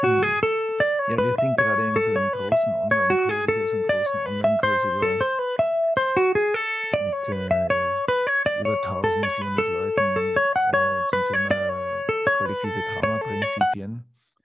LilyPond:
\new Staff \with { instrumentName = "Clean electric guitar" } { \time 4/4 \key a \major \tempo 4 = 157 fis'8 gis'8 a'4 d''8 cis''8 b'8 e''8 | cis''4 a'8 cis''8 b'8 e''4 cis''8 | fis'8 gis'8 a'4 d''8 cis''8 b'8 e''8 | c''4 a'8 c''8 b'8 e''4 c''8 |
fis'8 gis'8 a'4 d''8 cis''8 b'8 e''8 | cis''4 b'8 cis''8 d''8 cis''4 a'8 | cis''8 b'8 a'4 cis''8 a'8 cis''8 fis''8 | cis''4 b'8 cis''8 d''8 cis''4 a'8 |
cis''8 b'8 a'4 cis''8 a'8 cis''8 fis''8 | }